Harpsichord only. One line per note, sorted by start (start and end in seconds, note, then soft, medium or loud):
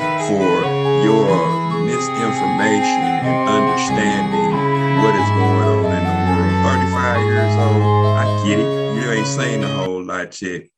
0.00 0.59 D#3 medium
0.00 0.20 A4 soft
0.20 0.43 G#4 medium
0.41 0.63 B4 medium
0.62 1.23 C#3 medium
0.84 1.07 G#4 medium
1.06 1.29 E4 medium
1.28 1.89 E3 medium
1.28 1.49 F#4 soft
1.49 1.72 E4 medium
1.70 1.92 G#4 medium
1.92 2.53 C3 medium
2.15 2.37 A4 medium
2.36 2.59 F#4 medium
2.58 3.19 C4 medium
2.58 2.79 G#4 soft
2.80 3.03 F#4 medium
3.02 3.24 A4 medium
3.24 3.84 C3 medium
3.46 3.68 G#4 medium
3.67 3.89 F#4 medium
3.88 4.49 C2 medium
3.88 4.10 G#4 medium
4.10 4.32 F#4 medium
4.31 4.53 G#4 medium
4.54 5.14 C#3 medium
4.75 4.98 G#4 medium
4.97 5.20 E4 medium
5.18 5.79 G#2 medium
5.18 5.40 F#4 soft
5.40 5.63 E4 medium
5.63 5.84 G#4 medium
5.84 7.11 F#2 medium
6.05 6.28 D#5 medium
6.27 6.50 A4 medium
6.49 6.71 B4 soft
6.71 6.94 A4 medium
6.92 7.14 D#5 medium
7.14 8.44 G#2 medium
7.14 7.36 G#3 medium
7.37 7.58 E4 medium
7.59 7.75 E4 medium
7.59 7.75 G#4 medium
7.81 8.03 G#3 medium
8.03 8.24 D#4 soft
8.25 8.42 D#4 soft
8.25 8.42 G#4 medium
8.48 9.86 C#3 medium
8.71 8.95 G#4 medium
8.94 9.18 E4 medium
9.16 9.39 F#4 soft
9.39 9.62 E4 medium
9.61 9.85 G#4 soft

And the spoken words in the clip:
for your misinformation and understanding what is going on in the world. 35 years old, I get it. You ain't saying a whole lot yet.